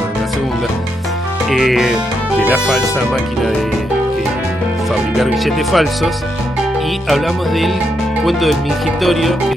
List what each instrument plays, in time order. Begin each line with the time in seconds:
Already playing: horn section E4
0.15 fingered electric bass C2, grand piano A3 A4 C5, high bongo, high conga, high timbale, short guiro
0.33 high bongo, high conga, low conga, high timbale, long guiro, claves
0.51 grand piano E3 E4 E5, high bongo, high conga, low conga
0.68 fingered electric bass F2, grand piano A3 A4 C5, high bongo, low bongo, high conga, high timbale, low timbale, short guiro
0.87 high timbale, short guiro, claves
1.04 grand piano F3 F4 F5, high bongo, high conga, high timbale, long guiro
1.23 horn section G4, high conga
1.40 grand piano A3 A4 C5, high bongo, high conga, high timbale, low timbale, short guiro, claves
1.58 fingered electric bass C2, horn section A4, high conga, high timbale, short guiro
1.76 grand piano A3 A4 C5, horn section F4, high bongo, high conga, long guiro
1.94 grand piano A3 A4 C5, high conga, high timbale
2.11 fingered electric bass G1, horn section A4, high bongo, low bongo, high conga, high timbale, low timbale, short guiro, claves
2.30 grand piano G3 G4 G5, horn section B4, short guiro
2.47 grand piano B3 B4 D5, high bongo, high conga, high timbale, long guiro, claves
2.65 grand piano G3 G4 G5, high conga, high timbale
2.83 high bongo, high conga, low timbale, short guiro
3.00 fingered electric bass D2, grand piano B3 B4 D5, high bongo, high conga, high timbale, short guiro
3.18 low bongo, low conga, high timbale, long guiro, claves
3.36 grand piano G3 G4 G5, low conga, high timbale
3.54 fingered electric bass C2, grand piano B3 B4 D5, low bongo, short guiro
3.72 low bongo, low conga, low timbale, short guiro, claves
3.90 grand piano G3 G4 G5, saxophone section B3, cowbell, high conga, low agogo, long guiro
4.08 saxophone section C4, high conga
4.25 grand piano B2 B4 C5, saxophone section D4, cowbell, high conga, low timbale, low agogo, short guiro, claves
4.35 saxophone section E4
4.43 fingered electric bass F2, high conga, low agogo, short guiro
4.61 grand piano A3 A4 C5, saxophone section F4, cowbell, high conga, long guiro
4.79 grand piano A3 A4 C5, saxophone section F4, high conga, low agogo
4.97 fingered electric bass D2, cowbell, high conga, low timbale, low agogo, short guiro, claves
5.15 grand piano A3 A4 C5, cowbell, short guiro
5.32 cowbell, high conga, low agogo, long guiro, claves
5.50 grand piano F3 F4 F5, high conga
5.68 cowbell, high conga, low timbale, low agogo, short guiro
5.85 fingered electric bass G1, grand piano B3 B4 D5, cowbell, high conga, low agogo, short guiro
6.03 cowbell, high conga, low conga, low agogo, long guiro, claves
6.21 grand piano B3 B4 D5, high conga, low conga
6.38 fingered electric bass C2, cowbell, high conga, low timbale, low agogo, short guiro
6.57 grand piano G3 G4 G5, low agogo, short guiro, claves
6.74 grand piano G3 G4 G5, cowbell, high conga, low agogo, long guiro
6.92 high conga
7.10 grand piano B2 B4 C5, cowbell, high conga, low timbale, low agogo, short guiro, claves
7.27 fingered electric bass F2, high conga, low agogo, short guiro
7.45 grand piano A3 A4 C5, cowbell, high conga, long guiro
7.62 grand piano A3 A4 C5, high conga, low agogo
7.80 fingered electric bass D2, cowbell, high conga, low timbale, low agogo, short guiro, claves
7.99 grand piano A3 A4 C5, cowbell, short guiro
8.16 cowbell, high conga, low agogo, long guiro, claves
8.34 grand piano F3 F4 F5, high conga
8.51 cowbell, high conga, low timbale, low agogo, short guiro
8.69 fingered electric bass G1, grand piano B3 B4 D5, cowbell, high bongo, high conga, low agogo, short guiro
8.81 high bongo
8.87 cowbell, high conga, low conga, low agogo, long guiro, claves
8.93 high bongo
9.05 grand piano B3 B4 D5, low bongo, high conga, high timbale
9.17 low bongo
9.22 fingered electric bass C2, cowbell, high conga, high timbale, low agogo, short guiro
9.28 low bongo
9.40 grand piano G3 G4 G5, low timbale, low agogo, short guiro, claves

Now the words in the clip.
a haber una segunda. Eh, de la falsa máquina de eh, fabricar billetes falsos. Y hablamos del cuento del mingitorio, que